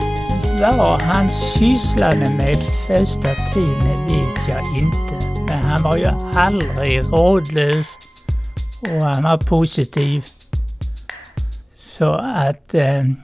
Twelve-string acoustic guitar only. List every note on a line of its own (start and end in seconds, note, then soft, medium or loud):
0.02 0.14 G#4 medium
0.15 0.28 D#4 medium
0.29 0.42 C4 medium
0.43 0.84 G#3 medium
0.86 0.98 C4 medium
0.99 1.13 D#4 medium
1.13 1.26 G#4 medium
1.28 1.40 D#4 medium
1.41 1.54 C4 medium
1.55 1.96 G#3 loud
1.97 2.10 C4 medium
2.12 2.25 D#4 medium
2.25 2.38 G#4 medium
2.40 2.52 D#4 medium
2.54 2.66 C4 medium
2.68 3.08 F#3 medium
3.10 3.23 G#3 medium
3.24 3.37 C#4 medium
3.39 3.51 F#4 medium
3.53 3.65 C#4 medium
3.67 3.79 G#3 medium
3.81 4.21 F#3 loud
4.23 4.35 G#3 medium
4.37 4.50 C#4 medium
4.51 4.63 F#4 medium
4.65 4.77 C#4 medium
4.79 4.91 G#3 medium
4.93 5.33 F#3 medium
5.36 5.47 G#3 medium
5.49 5.62 C#4 medium
5.63 5.75 F#4 medium
5.77 5.89 C#4 medium
5.91 6.03 G#3 medium
6.05 6.45 F#3 loud
6.47 6.59 G#3 medium
6.61 6.74 C#4 medium
6.75 6.87 F#4 medium
6.89 7.01 C#4 medium
7.03 7.15 G#3 medium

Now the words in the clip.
Vad han sysslade med första tiden vet jag inte. Men han var ju aldrig rådlös och han var positiv. Så att, eh,